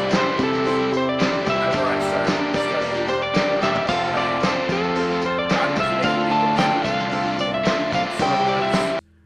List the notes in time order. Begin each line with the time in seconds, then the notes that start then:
Already playing: C2 C3 E3 G3 C4 E4 G4 D5 E5 C6
0.09 C3 E3 G3 C4 E4 G4 C5, snare, open hi-hat, tambourine
0.13 C4 E4 C5
0.25 G3 C4 E4
0.37 C3 E3 G3 C4 E4 G4, kick, open hi-hat, tambourine
0.43 A4
0.52 G3 C4 E4, snare, tambourine
0.64 G3 C4 E4 G4 C5, open hi-hat, tambourine
0.78 G3 C4 E4
0.91 C4 E4 G4, muted overdriven electric guitar stroke, open hi-hat, tambourine
0.97 C5
1.09 D5
1.19 C3 E3 G3 C4 E4 G4 C5, snare, open hi-hat, tambourine
1.32 G3 C4 E4, tambourine
1.45 C2 E3 G3 C4 E4 G4, kick, open hi-hat, tambourine
1.50 E5
1.59 G3 C4 E4
1.71 G1 G2 D3 G3 A#3 D4 G4 A#4 D5 A#5, kick, open hi-hat, tambourine
1.75 G4
1.86 tambourine
2.00 G3 A#3 D4 G4, open hi-hat, tambourine
2.14 tambourine
2.25 G2 D3 G3 A#3 D4 G4 A#4 D5, snare, open hi-hat, tambourine
2.40 G3 A#3 D4 G4
2.53 E1 G3 A#3 D4 G4 D5, kick, open hi-hat, tambourine
2.67 G3 A#3 D4 G4, snare
2.80 G3 A#3 D4 G4 A#4 D5, open hi-hat, tambourine
2.94 G3 A#3 D4 G4, tambourine
3.07 G3 A#3 D4 G4 C5, muted overdriven electric guitar stroke, open hi-hat, tambourine
3.21 D5, tambourine
3.33 G2 D3 G3 A#3 D4 G4 A#4 D5, snare, open hi-hat, tambourine
3.48 G3 A#3 D4 G4
3.61 E1 G3 A#3 D4 G4 E5, snare, tambourine
3.65 G4
3.74 G3 A#3 D4 G4, floor tom, tambourine
3.87 F1 F2 C3 F3 A3 C4 F4 A4 C5 F5 A5, kick, crash, tambourine
4.15 F3 A3 C4 F4 D5, open hi-hat, tambourine
4.40 F2 C3 F3 A3 C4 F4 A4 D5, snare, open hi-hat, tambourine
4.45 F4 C5
4.56 F3 A3 C4 F4
4.68 F2 F3 A3 C4 F4 A4, kick, open hi-hat, tambourine
4.72 C4 F4
4.82 F3 A3 C4 F4, tambourine
4.95 F3 C4 F4 A4 C5, open hi-hat, tambourine
5.09 F3 A3 C4 F4
5.22 F4 A4, muted overdriven electric guitar stroke, open hi-hat, tambourine
5.26 C4 C5
5.39 D5
5.49 F2 C3 F3 A3 C4 F4 A4 C5, snare, open hi-hat, tambourine
5.53 F4
5.63 F3 A3 C4 F4, tambourine
5.75 C2 F3 A3 C4 F4 A4, kick, open hi-hat, tambourine
5.80 E5
5.89 F3 A3 C4 F4
6.02 D2 D3 F3 A3 C4 D4 F4 A4 C5 D5 F5 C6, kick, open hi-hat, tambourine
6.30 D3 A3 D4 F4 A5, open hi-hat, tambourine
6.55 D3 F3 A3 C4 D4 F4 A4 G5, snare, open hi-hat, tambourine
6.59 D5
6.69 A3 D4 F4
6.83 C2 D3 A3 C4 D4 F4 A4 F5, kick, open hi-hat, tambourine
6.97 A3 D4 F4, snare, tambourine
7.10 F3 C4 D4 F4 A4 C5, open hi-hat, tambourine
7.24 A3 D4 F4
7.36 C4 D4 A4, muted overdriven electric guitar stroke, open hi-hat, tambourine
7.41 D5
7.54 E5
7.64 D3 A3 D4 F4 A4 C5, snare, open hi-hat, tambourine
7.78 A3 D4 F4
7.91 B1 D3 A3 C4 D4 F4 A4 F5, kick, open hi-hat, tambourine
8.05 A3 D4 F4
8.18 C2 C3 E3 G3 C4 E4 G4 C5 E5 G5 C6, kick, tambourine, crash
8.45 E3 G3 C4 E4, open hi-hat, tambourine
8.49 D5
8.62 E5
8.71 C3 E3 G3 C4 E4 G4 C5, snare, open hi-hat, tambourine
8.86 G3 C4 E4